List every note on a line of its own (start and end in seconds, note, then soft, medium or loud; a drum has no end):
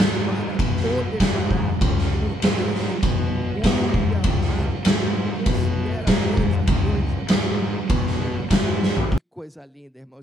0.00 0.41 G#2 medium
0.00 snare loud
0.59 1.03 B2 medium
0.59 kick loud
0.59 ride bell medium
0.77 snare soft
1.20 1.64 G#2 loud
1.20 kick medium
1.20 snare loud
1.20 ride bell medium
1.51 kick medium
1.81 2.25 C#2 loud
1.81 kick loud
1.81 ride bell medium
1.98 snare soft
2.42 2.86 G#2 medium
2.42 snare loud
2.42 ride bell medium
2.75 snare soft
3.03 3.47 B2 medium
3.03 kick loud
3.03 ride bell medium
3.64 4.07 G#2 medium
3.64 kick medium
3.64 snare loud
3.64 ride bell medium
3.94 kick medium
4.24 4.68 C#2 medium
4.24 kick loud
4.24 ride bell medium
4.41 snare soft
4.85 5.29 G#2 medium
4.85 snare loud
4.85 ride bell medium
5.46 5.90 B2 loud
5.46 kick loud
5.46 ride bell medium
6.07 6.51 G#2 loud
6.07 kick medium
6.07 snare loud
6.07 ride bell medium
6.37 kick medium
6.67 7.12 C#2 medium
6.67 kick loud
6.67 ride bell medium
7.28 7.73 G#2 medium
7.28 snare loud
7.28 ride bell medium
7.90 8.34 B2 medium
7.90 kick loud
7.90 ride bell medium
8.07 snare soft
8.51 8.95 G#2 loud
8.51 kick medium
8.51 snare loud
8.51 ride bell medium
8.83 snare medium
8.97 floor tom medium
9.12 9.18 C#2 medium
9.12 kick loud
9.12 floor tom medium